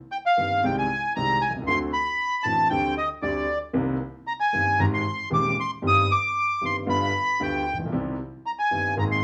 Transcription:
0.12 0.17 G5 medium
0.26 0.65 F5 medium
0.37 0.59 G1 medium
0.37 0.59 G2 medium
0.37 0.59 D#3 soft
0.37 0.59 A#3 soft
0.37 0.59 C4 soft
0.37 0.59 G4 soft
0.63 0.85 C2 medium
0.63 0.85 C3 medium
0.63 0.85 D#3 medium
0.63 0.85 G#3 medium
0.63 0.85 C4 medium
0.63 0.85 G4 medium
0.63 0.76 G5 medium
0.78 1.14 G#5 medium
1.16 1.38 C2 medium
1.16 1.38 C3 medium
1.16 1.38 D#3 medium
1.16 1.38 G#3 medium
1.16 1.38 C4 medium
1.16 1.38 G4 medium
1.16 1.42 A#5 medium
1.41 1.53 G#5 medium
1.50 1.55 B1 medium
1.56 1.61 C2 medium
1.62 1.68 C#2 medium
1.67 1.89 D2 medium
1.67 1.89 D3 medium
1.67 1.89 A3 medium
1.67 1.89 C4 medium
1.67 1.90 F#4 medium
1.67 1.79 C6 loud
1.93 2.47 B5 medium
2.43 2.67 A1 soft
2.43 2.67 A2 soft
2.43 2.67 D3 soft
2.43 2.67 A3 soft
2.43 2.67 C4 soft
2.43 2.67 F#4 soft
2.43 2.68 A5 medium
2.70 2.93 D2 medium
2.70 2.93 D3 medium
2.70 2.93 G3 medium
2.70 2.93 C4 medium
2.70 2.93 G4 medium
2.70 2.95 G5 medium
2.98 3.09 D#5 medium
3.22 3.44 D2 medium
3.22 3.44 D3 medium
3.22 3.44 G3 medium
3.22 3.44 C4 medium
3.22 3.45 G4 medium
3.22 3.59 D5 medium
3.73 3.96 C2 medium
3.73 3.96 C3 medium
3.73 3.96 D#3 medium
3.73 3.96 A#3 medium
3.73 3.96 C4 medium
3.73 3.96 G4 medium
4.27 4.33 A#5 medium
4.40 4.80 G#5 medium
4.53 4.75 G1 medium
4.53 4.75 G2 medium
4.53 4.74 D#3 soft
4.53 4.75 A#3 soft
4.53 4.75 C4 soft
4.53 4.75 G4 medium
4.79 5.01 G#1 medium
4.79 5.01 G#2 medium
4.79 5.01 D#3 medium
4.79 5.00 G#3 medium
4.79 5.01 C4 medium
4.79 5.01 G4 medium
4.79 4.86 A#5 medium
4.94 5.29 C6 medium
5.30 5.52 D#1 medium
5.30 5.52 D#2 medium
5.30 5.52 D#3 medium
5.30 5.52 G#3 medium
5.30 5.52 C4 medium
5.30 5.52 G4 medium
5.30 5.56 D6 medium
5.60 5.71 C6 medium
5.82 6.04 G1 medium
5.82 6.04 G2 medium
5.82 6.04 D#3 medium
5.82 6.05 G3 medium
5.82 6.05 C4 medium
5.82 6.05 G4 medium
5.87 6.12 D#6 loud
6.12 6.64 D6 medium
6.61 6.83 G1 soft
6.61 6.83 G2 soft
6.61 6.83 D#3 soft
6.61 6.83 G3 soft
6.61 6.83 C4 soft
6.61 6.84 G4 soft
6.66 6.76 C6 medium
6.86 7.09 G1 medium
6.86 7.09 G2 medium
6.86 7.09 D3 medium
6.86 7.09 G3 medium
6.86 7.09 B3 medium
6.86 7.09 F4 medium
6.86 7.43 B5 medium
7.40 7.62 D2 medium
7.40 7.62 D3 medium
7.40 7.62 G3 medium
7.40 7.62 B3 medium
7.40 7.62 F4 medium
7.40 7.78 G5 medium
7.73 7.79 A1 soft
7.79 7.86 A#1 medium
7.85 7.92 B1 medium
7.92 8.14 C2 medium
7.92 8.14 C3 medium
7.92 8.14 D#3 medium
7.92 8.14 G3 medium
7.92 8.15 C4 medium
7.92 8.14 G4 medium
8.46 8.52 A#5 medium
8.59 8.95 G#5 medium
8.71 8.93 G1 soft
8.71 8.93 G2 soft
8.71 8.93 D#3 soft
8.71 8.93 G3 soft
8.71 8.93 C4 soft
8.71 8.93 G4 soft
8.97 9.19 G#1 medium
8.97 9.19 G#2 medium
8.97 9.19 D#3 medium
8.97 9.19 A#3 medium
8.97 9.19 C4 medium
8.97 9.19 G#4 medium
8.97 9.04 A#5 medium
9.12 9.24 C6 medium

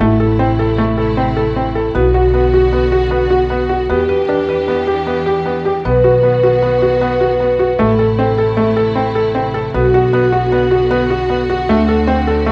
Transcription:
0.00 1.91 A1 medium
0.00 1.93 C3 medium
0.00 1.93 A3 medium
0.00 0.11 A3 medium
0.00 1.93 E4 medium
0.00 2.01 E4 medium
0.00 0.15 F#5 medium
0.00 0.28 A5 soft
0.20 0.30 A4 medium
0.39 0.49 C4 medium
0.59 0.69 A4 medium
0.78 0.88 A3 medium
0.98 1.08 A4 medium
1.17 1.27 C4 medium
1.36 1.47 A4 medium
1.56 1.66 C4 medium
1.75 1.85 A4 medium
1.95 3.86 B1 medium
1.95 3.89 D3 medium
1.95 2.05 B3 medium
1.95 3.89 B3 medium
1.95 3.96 F#4 loud
1.95 3.89 F#4 medium
2.14 2.24 F#4 medium
2.34 2.44 B3 medium
2.54 2.64 F#4 medium
2.73 2.83 B3 medium
2.92 3.02 F#4 medium
3.11 3.21 B3 medium
3.30 3.41 F#4 medium
3.50 3.60 B3 medium
3.69 3.80 F#4 medium
3.90 5.81 E2 medium
3.90 5.83 E3 medium
3.90 4.00 B3 medium
3.90 5.84 D4 medium
3.90 5.62 G4 loud
3.90 5.84 G4 medium
4.09 4.19 B4 medium
4.29 4.39 D4 medium
4.29 4.93 B4 medium
4.49 4.59 B4 medium
4.68 4.78 B3 medium
4.87 4.97 G4 medium
5.06 5.17 B3 medium
5.26 5.36 G4 medium
5.45 5.56 B3 medium
5.65 5.75 G4 medium
5.85 7.76 B1 medium
5.85 7.78 D#3 medium
5.85 5.95 B3 medium
5.85 7.78 B3 medium
5.85 7.78 F#4 medium
5.85 7.76 B4 loud
6.04 6.14 F#4 medium
6.23 6.33 B3 medium
6.43 6.54 F#4 medium
6.62 6.73 B3 medium
6.82 6.92 F#4 medium
7.01 7.12 B3 medium
7.21 7.31 F#4 medium
7.40 7.50 B3 medium
7.59 7.70 F#4 medium
7.79 9.71 A1 medium
7.79 9.73 C3 medium
7.79 7.89 A3 medium
7.79 9.73 A3 medium
7.79 9.73 E4 medium
7.79 9.80 A4 loud
7.99 8.09 A4 medium
8.19 8.29 C4 medium
8.38 8.48 A4 medium
8.57 8.67 A3 medium
8.77 8.87 A4 medium
8.96 9.06 C4 medium
9.15 9.26 A4 medium
9.35 9.45 C4 medium
9.54 9.64 A4 medium
9.74 11.65 B1 medium
9.74 11.67 D3 medium
9.74 11.67 B3 medium
9.74 9.84 B3 medium
9.74 12.52 F#4 medium
9.74 11.65 F#4 medium
9.94 10.04 F#4 medium
10.13 10.23 B3 medium
10.32 10.43 F#4 medium
10.52 10.62 B3 medium
10.71 10.81 F#4 medium
10.90 11.01 B3 medium
11.10 11.20 F#4 medium
11.30 11.40 B3 medium
11.49 11.59 F#4 medium
11.69 12.52 D2 medium
11.69 12.52 D3 medium
11.69 11.79 A3 medium
11.69 12.52 C4 medium
11.69 12.52 D4 medium
11.88 11.98 A4 medium
12.07 12.17 C4 medium
12.27 12.37 A4 medium
12.46 12.52 A3 medium

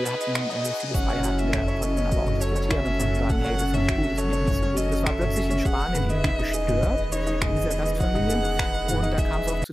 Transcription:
0.00 0.92 E1 medium
0.00 0.90 E3 medium
0.00 0.90 B3 medium
0.00 0.35 D#4 loud
0.00 0.65 G#4 medium
0.00 0.90 G#4 medium
0.00 0.06 B4 medium
0.00 0.35 B4 loud
0.00 0.20 D#5 medium
0.00 riser medium
0.00 swell medium
0.06 0.20 B4 medium
0.06 shaker medium
0.20 0.35 D#5 medium
0.20 shaker soft
0.35 0.48 D#4 medium
0.35 0.96 D#5 medium
0.35 finger snap medium
0.35 kick loud
0.35 shaker soft
0.50 0.64 D#4 loud
0.50 shaker soft
0.65 0.73 G#4 medium
0.65 shaker medium
0.80 shaker soft
0.94 5.62 F#1 medium
0.94 5.61 F#3 medium
0.94 1.08 C#4 medium
0.94 5.61 C#4 medium
0.94 3.27 E4 medium
0.94 5.61 A4 medium
0.94 1.32 F#5 medium
0.94 kick loud
0.94 shaker soft
1.09 1.23 C#4 loud
1.09 shaker soft
1.24 1.32 F#4 medium
1.24 shaker medium
1.32 1.40 F#5 medium
1.39 1.84 E5 medium
1.39 shaker soft
1.53 1.67 A4 medium
1.53 finger snap medium
1.53 kick medium
1.53 mid tom medium
1.53 shaker soft
1.68 1.82 C#5 medium
1.68 shaker soft
1.82 1.96 C#4 medium
1.82 2.43 D#5 loud
1.82 shaker medium
1.97 2.11 C#4 medium
1.97 shaker soft
2.12 2.20 F#4 medium
2.12 kick loud
2.12 shaker soft
2.27 mid tom medium
2.27 shaker soft
2.41 2.55 A4 medium
2.41 2.72 C#5 medium
2.41 shaker medium
2.56 2.70 C#5 medium
2.56 shaker soft
2.70 2.83 C#4 medium
2.70 3.32 E5 loud
2.70 finger snap loud
2.70 kick loud
2.70 shaker soft
2.85 2.99 C#4 loud
2.85 shaker soft
3.00 3.08 F#4 medium
3.00 mid tom medium
3.00 shaker medium
3.15 shaker soft
3.30 5.63 D#3 medium
3.30 3.44 A4 medium
3.30 3.76 F#5 loud
3.30 kick loud
3.30 shaker soft
3.44 3.58 C#5 medium
3.44 shaker soft
3.59 3.72 C#4 medium
3.59 shaker medium
3.74 3.88 C#4 loud
3.74 4.20 E5 loud
3.74 mid tom medium
3.74 shaker soft
3.88 3.97 F#4 medium
3.88 finger snap medium
3.88 kick loud
3.88 shaker soft
4.03 shaker soft
4.18 4.32 A4 medium
4.18 4.78 C#5 loud
4.18 shaker medium
4.33 4.47 C#5 medium
4.33 shaker soft
4.48 4.61 C#4 medium
4.48 kick loud
4.48 mid tom medium
4.48 shaker soft
4.62 4.76 C#4 loud
4.62 shaker soft
4.77 4.85 F#4 medium
4.77 5.08 D#5 medium
4.77 shaker medium
4.92 shaker soft
5.06 5.20 A4 medium
5.06 5.67 E5 medium
5.06 finger snap medium
5.06 kick loud
5.06 shaker soft
5.21 5.35 C#5 medium
5.21 mid tom medium
5.21 shaker soft
5.36 5.49 C#4 medium
5.36 shaker medium
5.50 5.64 C#4 medium
5.50 shaker soft
5.65 9.64 E1 medium
5.65 9.64 D#3 medium
5.65 9.64 E3 medium
5.65 9.64 B3 medium
5.65 5.74 G#4 medium
5.65 9.64 G#4 medium
5.65 6.02 F#5 loud
5.65 kick loud
5.65 shaker soft
5.80 shaker soft
5.95 6.09 B4 medium
5.95 mid tom medium
5.95 shaker medium
6.02 6.11 F#5 medium
6.09 6.23 D#5 medium
6.09 6.55 E5 loud
6.09 shaker soft
6.24 6.37 D#4 medium
6.24 finger snap medium
6.24 kick loud
6.24 shaker soft
6.39 6.53 D#4 loud
6.39 shaker soft
6.54 6.62 G#4 medium
6.54 7.14 D#5 medium
6.54 shaker medium
6.68 mid tom medium
6.68 shaker soft
6.83 6.97 B4 medium
6.83 kick loud
6.83 shaker soft
6.98 7.11 D#5 medium
6.98 shaker soft
7.12 7.25 D#4 medium
7.12 7.43 C#5 medium
7.12 shaker medium
7.27 7.41 D#4 loud
7.27 shaker soft
7.41 7.50 G#4 medium
7.41 8.00 D#5 loud
7.41 finger snap medium
7.41 kick loud
7.41 mid tom medium
7.41 shaker soft
7.56 shaker soft
7.71 7.85 B4 medium
7.71 shaker medium
7.86 8.00 D#5 medium
7.86 shaker soft
8.00 8.14 D#4 medium
8.00 9.20 F#5 loud
8.00 kick loud
8.00 shaker soft
8.15 8.29 D#4 loud
8.15 mid tom medium
8.15 shaker soft
8.29 8.38 G#4 medium
8.29 shaker medium
8.45 shaker soft
8.59 8.73 B4 medium
8.59 finger snap medium
8.59 kick loud
8.59 shaker soft
8.74 8.88 D#5 medium
8.74 shaker soft
8.88 9.02 D#4 medium
8.88 mid tom medium
8.88 shaker medium
9.03 9.17 D#4 loud
9.03 shaker soft
9.18 9.26 G#4 medium
9.18 9.64 E5 medium
9.18 kick loud
9.18 shaker soft
9.33 shaker soft
9.47 9.61 B4 medium
9.47 shaker medium

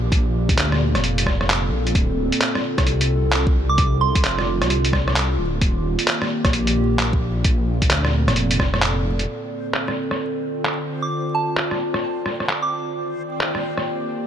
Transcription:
0.00 0.11 A#1 medium
0.00 0.12 D#3 medium
0.00 1.95 A#3 medium
0.00 0.80 F4 medium
0.00 0.87 G4 medium
0.00 5.61 D5 medium
0.12 0.56 A#1 medium
0.12 1.95 A#2 medium
0.12 kick loud
0.12 closed hi-hat medium
0.49 6.36 C4 medium
0.49 kick loud
0.49 closed hi-hat medium
0.57 0.96 D2 medium
0.57 clap loud
0.57 closed hi-hat medium
0.72 cross-stick soft
0.95 1.71 F1 medium
0.95 6.36 A4 medium
0.95 cross-stick medium
0.95 closed hi-hat soft
1.04 closed hi-hat medium
1.18 closed hi-hat medium
1.26 kick medium
1.26 cross-stick soft
1.41 cross-stick soft
1.50 clap loud
1.50 closed hi-hat medium
1.71 1.93 A#1 medium
1.87 closed hi-hat soft
1.95 2.30 D1 medium
1.95 5.62 D3 medium
1.95 kick loud
1.95 closed hi-hat medium
2.14 8.19 F4 medium
2.32 closed hi-hat medium
2.41 clap loud
2.41 closed hi-hat soft
2.55 cross-stick soft
2.78 4.23 C2 medium
2.78 kick loud
2.78 cross-stick medium
2.78 closed hi-hat soft
2.87 closed hi-hat soft
3.01 closed hi-hat soft
3.32 clap loud
3.32 closed hi-hat medium
3.47 kick loud
3.69 3.93 D6 medium
3.78 kick loud
3.78 closed hi-hat soft
4.01 4.38 C6 medium
4.15 kick loud
4.15 closed hi-hat medium
4.24 4.63 F1 medium
4.24 clap loud
4.24 closed hi-hat medium
4.39 cross-stick medium
4.62 5.38 C2 medium
4.62 cross-stick medium
4.62 closed hi-hat soft
4.70 closed hi-hat medium
4.85 closed hi-hat medium
4.93 kick medium
4.93 cross-stick medium
5.08 cross-stick medium
5.16 clap loud
5.16 closed hi-hat medium
5.39 5.60 D1 medium
5.61 5.97 D#1 loud
5.61 7.45 D#3 medium
5.61 kick loud
5.61 closed hi-hat soft
5.69 9.28 A#3 medium
5.96 8.19 G4 medium
5.96 closed hi-hat medium
6.07 clap loud
6.07 closed hi-hat medium
6.22 14.26 D5 medium
6.22 cross-stick medium
6.44 7.43 A#1 medium
6.44 kick loud
6.44 cross-stick medium
6.44 closed hi-hat soft
6.53 closed hi-hat medium
6.67 closed hi-hat medium
6.99 clap loud
6.99 closed hi-hat medium
7.13 kick loud
7.44 7.89 A#1 medium
7.44 9.28 A#2 medium
7.44 kick loud
7.44 closed hi-hat medium
7.61 13.69 C4 medium
7.82 kick loud
7.82 closed hi-hat medium
7.90 8.29 D2 medium
7.90 13.69 A4 medium
7.90 clap loud
7.90 closed hi-hat medium
8.05 cross-stick medium
8.27 9.04 F1 medium
8.27 cross-stick medium
8.27 closed hi-hat soft
8.36 closed hi-hat medium
8.51 closed hi-hat medium
8.59 kick medium
8.59 cross-stick medium
8.74 cross-stick medium
8.82 clap loud
8.82 closed hi-hat medium
9.04 9.26 F1 loud
9.19 closed hi-hat soft
9.27 12.95 D3 medium
9.27 14.26 C4 medium
9.27 14.26 C5 medium
9.48 14.26 F4 medium
9.74 clap medium
9.88 cross-stick soft
10.11 cross-stick medium
10.65 clap loud
11.02 11.26 D6 medium
11.35 11.59 A5 medium
11.57 clap medium
11.71 cross-stick soft
11.94 cross-stick medium
12.26 cross-stick soft
12.40 cross-stick soft
12.49 clap loud
12.62 12.94 D6 medium
12.95 14.26 D#3 medium
13.16 14.26 A#3 medium
13.41 14.26 G4 medium
13.41 clap loud
13.55 cross-stick soft
13.77 cross-stick medium

